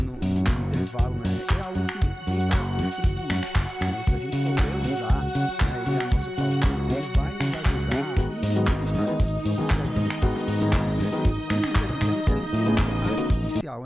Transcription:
Already playing: string machine F#4 F#5
0.22 fingered electric bass F#2, open hi-hat
0.36 closed hi-hat
0.47 fingered electric bass F#1, kick, clap, closed hi-hat
0.73 fingered electric bass F#2, open hi-hat
0.87 closed hi-hat
0.99 fingered electric bass F#1, kick, closed hi-hat
1.24 fingered electric bass F#2, open hi-hat
1.38 muted fingered electric bass stroke
1.50 fingered electric bass F#1, kick, clap, closed hi-hat
1.63 closed hi-hat
1.75 fingered electric bass F#2, open hi-hat
1.89 finger snap
2.02 fingered electric bass F#1, kick, closed hi-hat
2.27 fingered electric bass F#2, open hi-hat
2.41 closed hi-hat
2.52 fingered electric bass F#1, kick, clap, closed hi-hat
2.78 fingered electric bass F#2, open hi-hat
2.92 closed hi-hat
3.04 fingered electric bass F#1, kick, closed hi-hat
3.18 muted fingered electric bass stroke
3.30 fingered electric bass F#2, finger snap, open hi-hat
3.43 finger snap, muted fingered electric bass stroke
3.56 fingered electric bass F#1, kick, clap, closed hi-hat
3.69 closed hi-hat
3.81 fingered electric bass F#2, finger snap, open hi-hat
4.07 fingered electric bass C#2, kick, closed hi-hat
4.32 fingered electric bass C#3, open hi-hat
4.46 closed hi-hat
4.58 fingered electric bass C#2, kick, clap, closed hi-hat
4.84 fingered electric bass C#3, open hi-hat
4.97 closed hi-hat
5.10 fingered electric bass C#2, kick, closed hi-hat
5.35 fingered electric bass C#3, open hi-hat
5.48 muted fingered electric bass stroke
5.60 fingered electric bass C#2, kick, clap, closed hi-hat
5.75 closed hi-hat
5.86 fingered electric bass C#3, open hi-hat
6.00 finger snap
6.12 fingered electric bass C#2, kick, closed hi-hat
6.38 fingered electric bass C#3, open hi-hat
6.51 closed hi-hat
6.63 fingered electric bass C#2, kick, clap, closed hi-hat
6.89 fingered electric bass C#3, open hi-hat
7.03 closed hi-hat
7.14 fingered electric bass C#2, kick, closed hi-hat
7.28 muted fingered electric bass stroke
7.40 fingered electric bass C#3, finger snap, open hi-hat
7.53 finger snap, muted fingered electric bass stroke
7.65 fingered electric bass C#2, kick, clap, closed hi-hat
7.80 closed hi-hat
7.91 fingered electric bass C#3, finger snap, open hi-hat
8.17 fingered electric bass G#1, grand piano D#3 G#3 B3 F#4, string machine D#4 D#5, kick, closed hi-hat
8.43 fingered electric bass G#2, open hi-hat
8.55 grand piano D#3 G#3 B3 F#4, closed hi-hat
8.67 fingered electric bass G#1, kick, clap, closed hi-hat
8.94 fingered electric bass G#2, open hi-hat
9.07 grand piano D#3 G#3 B3 D#4, closed hi-hat
9.20 fingered electric bass G#1, kick, closed hi-hat
9.45 fingered electric bass G#2, open hi-hat
9.58 grand piano D#3 G#3 B3 G#4, muted fingered electric bass stroke, high conga
9.70 fingered electric bass G#1, kick, clap, closed hi-hat
9.84 closed hi-hat, high conga, low conga
9.96 fingered electric bass G#2, open hi-hat, low conga
10.10 finger snap
10.22 fingered electric bass G#1, grand piano D#3 G#3 B3 F#4, kick, closed hi-hat
10.36 high bongo
10.48 fingered electric bass G#2, open hi-hat
10.61 grand piano D#3 G#3 B3 D#4, closed hi-hat, high conga
10.73 fingered electric bass G#1, kick, clap, closed hi-hat
10.99 fingered electric bass G#2, open hi-hat
11.12 grand piano D#3 G#3 B3 D#4, closed hi-hat
11.25 fingered electric bass G#1, kick, closed hi-hat
11.38 muted fingered electric bass stroke
11.50 fingered electric bass G#2, finger snap, open hi-hat, high bongo
11.64 finger snap, muted fingered electric bass stroke
11.75 fingered electric bass G#1, kick, clap, closed hi-hat
11.89 closed hi-hat, low conga
12.01 fingered electric bass G#2, finger snap, open hi-hat, low conga
12.27 fingered electric bass A1, grand piano C#3 A3 B3 G#4, kick, closed hi-hat
12.53 fingered electric bass A2, open hi-hat
12.66 grand piano C#3 A3 B3 G#4, closed hi-hat
12.78 fingered electric bass A1, kick, clap, closed hi-hat
13.04 fingered electric bass A2, open hi-hat
13.17 grand piano C#3 A3 B3 F#4, closed hi-hat
13.30 fingered electric bass A1, kick, closed hi-hat
13.55 fingered electric bass A2, open hi-hat

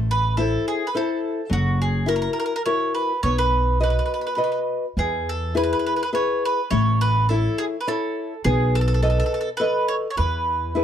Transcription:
Already playing: upright bass A1, nylon-string guitar A3
0.11 mandolin B4
0.37 nylon-string guitar E4 A4 C5, mandolin A4
0.68 mandolin G#4
0.87 mandolin B4
0.95 nylon-string guitar E4 A4 C5, mandolin A4
1.50 upright bass F#1, nylon-string guitar F#3, mandolin F#4
1.82 mandolin G#4
2.06 nylon-string guitar E4 F#4 A#4, mandolin A#4
2.16 mandolin A#4
2.22 mandolin A#4
2.33 mandolin A#4
2.40 mandolin A#4
2.46 mandolin A#4
2.56 mandolin A#4
2.66 nylon-string guitar E4 F#4 A#4, mandolin C#5
2.95 mandolin B4
3.23 upright bass B1, nylon-string guitar B3, mandolin C#5
3.38 mandolin B4
3.80 nylon-string guitar F#4 B4 D#5, mandolin B4
3.90 mandolin B4
3.99 mandolin B4
4.06 mandolin B4
4.14 mandolin B4
4.21 mandolin B4
4.27 mandolin B4
4.35 nylon-string guitar F#4 B4 D#5, mandolin B4
4.44 mandolin B4
4.52 mandolin B4
4.97 upright bass E2, nylon-string guitar E3, mandolin G#4
5.29 mandolin A4
5.55 nylon-string guitar E4 G#4 B4, mandolin B4
5.63 mandolin B4
5.73 mandolin B4
5.79 mandolin B4
5.86 mandolin B4
5.96 mandolin B4
6.03 mandolin B4
6.13 nylon-string guitar E4 G#4 B4, mandolin C#5
6.45 mandolin B4
6.70 upright bass A1, nylon-string guitar A3, mandolin C#5
7.01 mandolin B4
7.29 nylon-string guitar E4 A4 C#5, mandolin A4
7.58 mandolin G#4
7.81 mandolin B4
7.87 nylon-string guitar E4 A4 C#5, mandolin A4
8.44 upright bass B1, nylon-string guitar B3, mandolin G#4
8.75 mandolin A4
8.81 mandolin A4
8.88 mandolin A4
8.94 mandolin A4
9.03 mandolin A4, nylon-string guitar A4 B4 D#5
9.10 mandolin A4
9.20 mandolin A4
9.26 mandolin A4
9.34 mandolin A4
9.41 mandolin A4
9.57 nylon-string guitar A4 B4 D#5, mandolin B4
9.88 mandolin C#5
10.11 mandolin C#5
10.17 upright bass E2, nylon-string guitar E3, mandolin B4
10.75 nylon-string guitar E4 G#4 B4

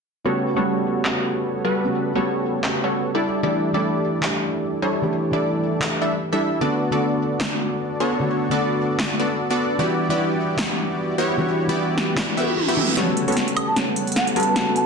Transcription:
0.24 felt piano C#3 A3 B3 F#4, supersaw synth G3 B3 F#4 A4 C#5
0.54 felt piano C#3 G3 A3 B3, supersaw synth G3 B3 F#4 A4 C#5
1.03 felt piano C#3 A3 B3, clap
1.07 felt piano F#4
1.65 supersaw synth G3 B3 F#4 A4 B4
1.83 felt piano C#3 A3 B3 F#4
2.13 felt piano C#3 A3 B3, supersaw synth G3 B3 F#4 A4 C#5
2.17 felt piano G3
2.62 felt piano C#3 A3 B3 F#4, clap
2.84 supersaw synth G3 B3 F#4 A4 C#5
3.15 supersaw synth G3 D4 E4 A4 D5
3.42 felt piano E3 A3 D4 G4, supersaw synth G3 D4 E4 A4 D5
3.72 felt piano E3 A3 D4 A4, supersaw synth G3 D4 E4 A4 D5
4.21 felt piano E3 A3 D4, clap
4.25 felt piano G4
4.82 supersaw synth G3 D4 E4 A4 C#5
5.01 felt piano E3 A3 D4 G4
5.31 felt piano E3 A3 D4, supersaw synth G3 D4 E4 A4 D5
5.35 felt piano A4
5.80 felt piano E3 A3 D4, clap
6.02 supersaw synth G3 D4 E4 A4 E5
6.33 supersaw synth G3 D4 E4 A4 E5
6.60 felt piano D3 A3 B3 F#4, supersaw synth B3 D4 F#4 A4 D5
6.90 felt piano D3 A3 B3 A4, supersaw synth B3 D4 F#4 A4 D5
7.39 felt piano D3 A3 B3 F#4, snare, clap
8.00 supersaw synth B3 D4 F#4 A4 C#5
8.19 felt piano D3 A3 B3 F#4
8.49 felt piano D3 A3 B3 A4, supersaw synth B3 D4 F#4 A4 D5
8.98 felt piano D3 A3 F#4, snare, clap
9.20 supersaw synth B3 D4 F#4 A4 D5
9.50 supersaw synth B3 D4 F#4 A4 D5
9.78 felt piano E3 G3 D4 F#4, supersaw synth B3 E4 F#4 G4 D5
10.08 felt piano E3 G3 D4, supersaw synth B3 E4 F#4 G4 D5
10.57 felt piano E3 G3 D4, snare, clap
10.61 felt piano F#5
11.18 supersaw synth B3 E4 F#4 G4 C#5
11.37 felt piano E3 G3 D4 F#4
11.67 felt piano E3 G3 D4, supersaw synth B3 E4 F#4 G4 D5
11.98 snare
12.16 felt piano E3 G3 D4, snare, clap, reverse cymbal
12.20 felt piano F#4
12.37 supersaw synth B3 E4 F#4 G4 E5, high tom
12.57 mid tom
12.68 supersaw synth B3 E4 F#4 G4 E5, mid tom
12.76 felt piano E3 G3 D4 A4, mid tom
12.88 mid tom
12.96 felt piano C#3 A3 B3 F#4, analog synth pad G3 B3 C#4 A4 F#5, supersaw synth G3 B3 F#4 A4 C#5, snare, closed hi-hat, riser
13.17 closed hi-hat
13.26 felt piano C#3 A3 B3, supersaw synth G3 B3 F#4 A4 C#5, closed hi-hat
13.30 felt piano G3, closed hi-hat
13.37 snare, closed hi-hat
13.48 closed hi-hat
13.57 closed hi-hat, high woodblock
13.68 flute A5
13.74 felt piano C#3 A3 B3 F#4, snare, closed hi-hat
13.96 closed hi-hat
14.07 closed hi-hat
14.12 closed hi-hat
14.16 flute F#5, snare, closed hi-hat
14.27 closed hi-hat
14.36 supersaw synth G3 B3 F#4 A4 B4, flute A5, closed hi-hat
14.40 closed hi-hat
14.43 closed hi-hat
14.55 felt piano C#3 A3 B3 F#4, snare, closed hi-hat
14.76 flute A5, closed hi-hat

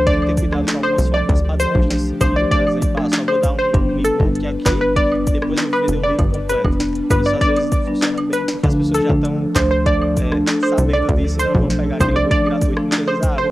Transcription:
Already playing: analog synth bass D2, analog synth pad F3 D4 A4, impact
0.06 marimba F3 A3 D4, synth pluck D5, kick, closed hi-hat
0.22 high woodblock
0.37 kick, closed hi-hat, cabasa
0.52 marimba F3 A3 D4, cross-stick
0.68 snare, clap, closed hi-hat
0.83 synth pluck C5, high woodblock
0.98 analog synth bass C2, closed hi-hat, cabasa
1.14 synth pluck D5
1.29 analog synth bass D2, analog synth pad G4, kick, closed hi-hat
1.60 synth pluck C5, closed hi-hat, cabasa
1.75 analog synth bass B1, marimba F3 A3 D4, kick
1.90 snare, closed hi-hat
2.21 analog synth bass C2, marimba F3 A3 D4, synth pluck C5, kick, closed hi-hat, cabasa, high woodblock
2.36 synth pluck D5
2.51 marimba F3 A3 D4, synth pluck D5, kick, closed hi-hat
2.67 high woodblock
2.82 kick, closed hi-hat, cabasa
2.97 marimba F3 A3 D4, cross-stick
3.13 snare, clap, closed hi-hat
3.28 synth pluck C5, high woodblock
3.43 kick, closed hi-hat, cabasa
3.59 synth pluck C5
3.74 analog synth bass G1, marimba G3 B3 D4, analog synth pad G3 B4, kick, closed hi-hat
4.04 synth pluck A4, closed hi-hat, cabasa
4.19 analog synth bass G1, marimba G3 B3 D4, kick
4.35 closed hi-hat
4.65 analog synth bass G1, marimba G3 B3 D4, synth pluck B4, kick, snare, clap, closed hi-hat, cabasa, high woodblock
4.81 synth pluck B4
4.96 marimba G3 B3 D4, synth pluck D5, kick, closed hi-hat
5.12 high woodblock
5.27 kick, closed hi-hat, cabasa
5.42 marimba G3 B3 D4, cross-stick
5.57 snare, clap, closed hi-hat
5.73 synth pluck B4, high woodblock
5.88 analog synth bass F1, closed hi-hat, cabasa
6.04 synth pluck D5
6.19 analog synth bass G1, kick, closed hi-hat, high woodblock
6.34 closed hi-hat
6.49 synth pluck B4, closed hi-hat, cabasa
6.64 analog synth bass F1, marimba G3 B3 D4, kick, high woodblock
6.80 snare, closed hi-hat
6.95 closed hi-hat
7.10 analog synth bass G1, marimba G3 B3 D4, synth pluck B4, kick, closed hi-hat, cabasa, high woodblock
7.26 synth pluck D5
7.41 marimba G3 B3 D4, synth pluck D5, kick, closed hi-hat
7.56 closed hi-hat, high woodblock
7.72 kick, closed hi-hat, cabasa
7.87 marimba G3 B3 D4
8.02 snare, clap, closed hi-hat
8.18 closed hi-hat, high woodblock
8.33 synth pluck B4, closed hi-hat, cabasa
8.48 snare
8.63 analog synth bass D2, marimba F3 A3 D4, analog synth pad F3 A4, kick, closed hi-hat
8.94 synth pluck A4, closed hi-hat, cabasa
9.09 analog synth bass D2, marimba F3 A3 D4, kick
9.25 closed hi-hat
9.55 analog synth bass D2, marimba F3 A3 D4, synth pluck C5, kick, snare, clap, closed hi-hat, cabasa, high woodblock
9.71 synth pluck C5
9.86 marimba F3 A3 D4, synth pluck D5, kick, closed hi-hat
10.02 high woodblock
10.17 kick, closed hi-hat, cabasa
10.32 marimba F3 A3 D4, cross-stick
10.47 snare, clap, closed hi-hat
10.63 synth pluck C5, high woodblock
10.78 analog synth bass C2, closed hi-hat, cabasa
10.93 synth pluck D5
11.09 analog synth bass D2, kick, closed hi-hat
11.39 synth pluck C5, closed hi-hat, cabasa
11.54 analog synth bass B1, marimba F3 A3 D4, kick
11.70 snare, closed hi-hat
12.00 analog synth bass C2, marimba F3 A3 D4, synth pluck C5, kick, closed hi-hat, cabasa, high woodblock
12.16 synth pluck D5
12.31 marimba F3 A3 D4, synth pluck D5, kick, closed hi-hat
12.46 high woodblock
12.62 kick, closed hi-hat, cabasa
12.77 marimba F3 A3 D4, cross-stick
12.92 snare, clap, closed hi-hat
13.08 synth pluck C5, high woodblock
13.23 kick, closed hi-hat, cabasa
13.38 synth pluck C5

